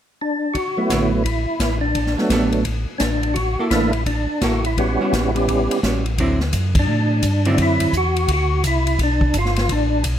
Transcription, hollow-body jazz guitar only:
0.91 D3 F#3 B3 E4
2.31 G3 B3 F#4 A4
3.59 A#3 E4 A4
4.43 A#3 E4 A4
5.01 G3 C#4 F#4
5.84 G3 C#4 F#4
6.20 D3 F#3 C4 E4
7.46 D3 F#3 C4 E4

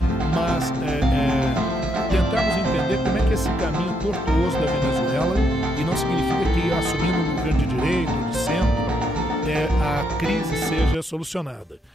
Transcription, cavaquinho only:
0.08 A4 C5 F5
0.19 E4 A4 C5 F5
0.33 A4 C5 F5
0.47 E4 A4 C5 F5
0.61 A4 C5 F5
0.73 muted cavaquinho stroke
1.15 A4 C5 F5
1.26 E4 A4 C5 F5
1.40 A4 C5 F5
1.54 E4 A4 C5 F5
1.69 A4 C5 F5
1.82 muted cavaquinho stroke
1.94 A4 C5 F5
2.23 A4 C5 F5
2.35 E4 A4 C5 F5
2.48 A4 C5 F5
2.63 E4 A4 C5 F5
2.78 A4 C5 F5
2.91 muted cavaquinho stroke
3.33 A4 C5 F5
3.46 E4 A4 C5 F5
3.59 A4 C5 F5
3.74 E4 A4 C5 F5
3.88 A4 C5 F5
4.01 muted cavaquinho stroke
4.15 A4 C5 F5
4.42 A4 C5 F5
4.54 E4 A4 C5 F5
4.67 A4 C5 F5
4.83 E4 A4 C5 F5
4.96 A4 C5 F5
5.09 muted cavaquinho stroke
5.51 A4 C5 F5
5.63 E4 A4 C5 F5
5.76 A4 C5 F5
5.91 D#4 A#4 C5 D#5
6.05 A#4 C5 D#5
6.18 muted cavaquinho stroke
6.30 A#4 C5 D#5
6.59 A#4 C5 D#5
6.71 D#4 A#4 C5 D#5
6.85 A#4 C5 D#5
7.00 D#4 A4 C5 F5
7.14 A4 C5 F5
7.27 muted cavaquinho stroke
7.68 A4 C5 F5
7.80 D#4 A4 C5 F5
7.93 A4 C5 F5
8.06 A4 D5 F5 A#5
8.21 D5 F5 A#5
8.34 muted cavaquinho stroke
8.47 D5 F5 A#5
8.77 D5 F5 A#5
8.88 A4 D5 F5 A#5
9.01 D5 F5 A#5
9.15 A4 D5 F5 A#5
9.30 D5 F5 A#5
9.43 muted cavaquinho stroke
9.85 D5 F5 A#5
9.97 A4 D5 F5 A#5
10.10 D5 F5 A#5
10.26 E4 G4 B4 D5
10.39 G4 B4 D5
10.52 muted cavaquinho stroke
10.65 G4 B4 D5

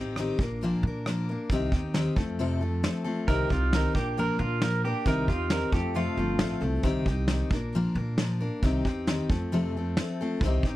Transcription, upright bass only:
Already playing: A1
0.39 A#1
0.83 A#2
1.49 C2
1.72 D#2
2.17 F2
3.28 C2
3.51 C2
3.95 A#1
4.39 A#2
5.06 C2
5.28 E2
5.72 F2
6.17 G1
6.40 A1
6.62 C2
6.83 C2
7.06 C2
7.51 A#1
7.95 A#2
8.63 C2
8.85 E2
9.29 F2
10.41 C2
10.63 A1

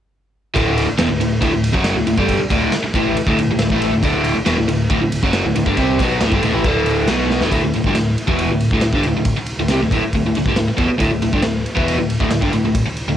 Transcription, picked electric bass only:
0.56 D1
0.88 muted picked electric bass stroke
0.99 E1
1.10 D1
1.19 D1
1.42 D1
1.53 D1
1.74 F#1
1.95 D1
2.05 D1
2.18 G1
2.39 muted picked electric bass stroke
2.51 D1
2.71 muted picked electric bass stroke
2.83 muted picked electric bass stroke
2.94 A1
3.15 muted picked electric bass stroke
3.26 D1
3.38 D1
3.48 D1
3.60 D1
3.71 A1
3.92 D1
4.03 D1
4.37 muted picked electric bass stroke
4.46 E1
4.57 D1
4.68 D1
4.90 D1
5.01 D1
5.23 F#1
5.44 D1
5.55 D1
5.66 G1
5.77 C2
5.99 B1
6.19 D1
6.32 G1
6.42 D1
6.53 A1
6.65 D1
7.07 B1
7.40 D1
7.52 D1
7.61 D1
7.73 D1
7.85 G1
7.94 D1
8.28 E1
8.49 D1
8.71 D1
8.83 D1
8.93 G1
9.04 D1
9.14 D1
9.36 muted picked electric bass stroke
9.58 D1
9.69 C2
9.80 D1
9.91 D1
10.03 muted picked electric bass stroke
10.13 D1
10.25 D1
10.36 D1
10.46 G1
10.58 D1
10.69 muted picked electric bass stroke
10.79 E1
10.90 muted picked electric bass stroke
11.00 D1
11.12 D1
11.22 D1
11.33 G1
11.44 D1
11.77 E1
11.98 D1
12.20 D1
12.32 D1
12.42 G1
12.53 D1
12.63 D1
12.85 muted picked electric bass stroke
13.06 D1

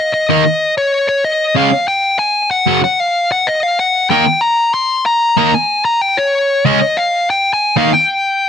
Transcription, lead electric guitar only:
0.00 D#5
0.14 D#5
0.30 D#5
0.78 C#5
1.09 C#5
1.25 D#5
1.56 F5
1.88 G5
2.19 G#5
2.51 F#5
2.84 F#5
3.00 F5
3.32 F#5
3.47 D#5
3.63 F5
3.79 F#5
4.10 G5
4.41 A#5
4.74 C6
5.06 A#5
5.38 A#5
5.54 G#5
5.85 A#5
6.01 G5
6.17 C#5
6.66 D#5
6.97 F5
7.30 G5
7.53 G#5
7.77 F5
7.93 G5

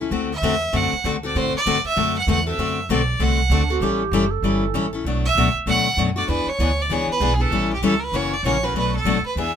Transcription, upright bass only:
0.11 D2
0.42 E2
0.73 F#2
0.93 muted upright bass stroke
1.04 D2
1.35 A2
1.53 muted upright bass stroke
1.66 G2
1.84 muted upright bass stroke
1.97 F#2
2.27 E2
2.58 F#2
2.89 B1
3.19 C2
3.49 D2
3.81 A1
4.11 F#1
4.42 G1
4.74 A1
5.05 B1
5.35 C#2
5.54 muted upright bass stroke
5.66 D2
5.97 F#2
6.28 E2
6.46 muted upright bass stroke
6.59 D2
6.90 C#2
7.08 muted upright bass stroke
7.20 B1
7.51 A1
7.82 C#2
8.12 F#1
8.43 A#1
8.74 B1
9.04 A1
9.23 muted upright bass stroke
9.35 E2

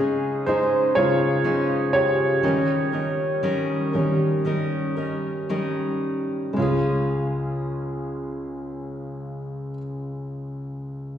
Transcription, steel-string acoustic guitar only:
0.00 C#4 D#4 G#4
0.47 G#3 C#4 D#4 G#4
0.95 C#4 D#4 G#4
1.44 C#3 G#3 C#4 D#4 G#4
2.43 D#3 G3 C#4 D#4 A#4
2.92 C#4 D#4 A#4
3.43 D#3 G3 C#4 D#4 A#4
3.93 C#4 D#4 A#4
4.45 G3 C#4 D#4 A#4
4.97 C#4 D#4 A#4
5.49 D#3 G3 C#4 D#4 A#4
6.53 C#3 G#3
6.59 C#4 F4
6.64 G#4

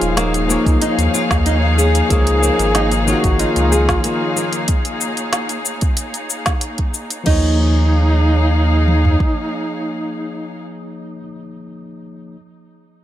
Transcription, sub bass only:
0.02 D#1
0.66 C#2
0.98 D#2
1.31 D#2
2.11 C#2
2.59 G#1
3.24 G#1
3.56 C#2
3.89 G#1
7.27 D#2

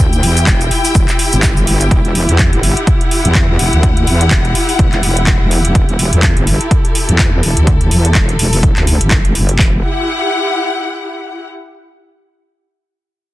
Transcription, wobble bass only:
Already playing: D2
0.23 E2
0.47 E1
0.95 E1
1.33 G1
1.67 G1
1.91 E1
2.29 E2
2.53 G1
3.25 E2
3.59 E1
3.73 D2
4.07 E2
4.31 E1
4.79 E1
5.03 E1
5.41 E1
5.75 E1
6.13 E2
6.37 G1
7.09 E2
7.43 E1
7.57 D2
7.91 E2
8.15 E1
8.39 E1
8.77 D2
9.01 G1
9.35 F#1
9.59 E1

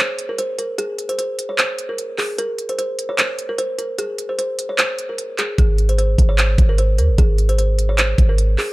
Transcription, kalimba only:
0.00 C5
0.29 A#4
0.38 C5
0.58 A#4
0.78 G#4
1.09 C5
1.18 C5
1.49 C#5
1.58 C5
1.89 A#4
2.18 G#4
2.38 A#4
2.69 C5
2.78 C5
3.09 C#5
3.18 C5
3.49 A#4
3.58 C5
3.78 A#4
3.98 G#4
4.29 C5
4.39 C5
4.69 C#5
4.78 C5
5.09 A#4
5.38 G#4
5.58 G#4
5.89 C5
5.98 C5
6.29 C#5
6.38 C5
6.69 A#4
6.78 C5
6.98 A#4
7.18 G#4
7.49 C5
7.58 C5
7.89 C#5
7.98 C5
8.29 A#4
8.59 G#4

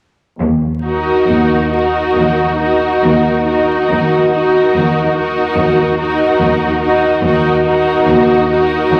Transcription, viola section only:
0.84 D#4
1.72 D#4
2.59 D#4
3.48 D#4
4.34 D#4
5.18 D#4
5.98 D#4
6.82 D#4
7.24 D#4
7.66 D#4
8.50 D#4

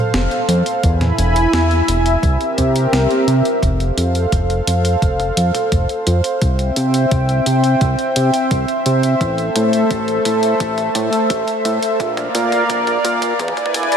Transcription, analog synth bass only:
0.14 F1
0.48 F2
0.83 E2
1.18 E1
1.53 E2
1.88 E1
2.23 C2
2.58 C3
2.93 C2
3.27 C3
3.62 F1
3.97 F2
4.32 F1
4.67 F2
5.02 F1
5.37 F2
5.72 F1
6.07 F2
6.42 C2
6.77 C3
7.12 C2
7.46 C3
7.81 C2
8.16 C3
8.51 C2
8.86 C3
9.21 A1
9.56 A2
9.91 A1
10.26 A2
10.60 A1
10.95 A2
11.30 A1
11.65 A2
12.00 A#1
12.35 A#2
12.70 A#1
13.05 A#2
13.39 E2
13.74 E1

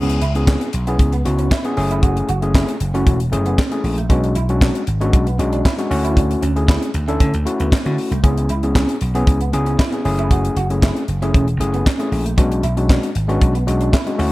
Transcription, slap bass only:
Already playing: C#2
0.22 C#2
0.74 B1
0.99 C#2
1.26 C#2
1.77 F#1
2.29 F#1
2.81 F#1
3.07 E1
3.32 F#1
3.84 A#1
4.10 B1
4.36 B1
4.88 G#1
5.13 B1
5.39 B1
5.91 D2
6.43 D2
6.94 D2
7.20 D3
7.34 D2
7.60 D2
7.86 D3
8.11 C2
8.24 C#2
8.50 C#2
9.01 B1
9.27 C#2
9.53 C#2
10.05 F#1
10.56 F#1
11.08 F#1
11.34 E1
11.60 F#1
12.12 A#1
12.38 B1
12.64 B1
13.15 G#1
13.42 B1
13.68 B1
14.19 D2

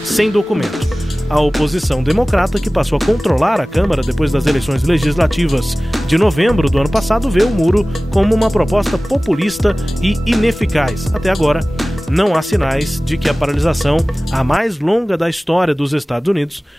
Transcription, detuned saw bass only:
0.82 E1
1.83 F#1
1.91 E1
2.28 E1
3.75 E1
4.76 F#1
4.84 E1
5.21 E1
6.49 G1
6.59 E1
6.67 E1
7.68 F#1
7.77 E1
8.13 E1
9.60 E1
10.61 F#1
10.70 E1
11.06 E1
12.53 E1
13.54 F#1
13.62 E1
13.99 E1

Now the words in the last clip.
sem documento a oposição democrata, que passou a controlar a Câmara depois das eleições legislativas de novembro do ano passado, vê o muro como uma proposta populista e ineficaz. Até agora, não há sinais de que a paralisação, a mais longa da história dos Estados Unidos,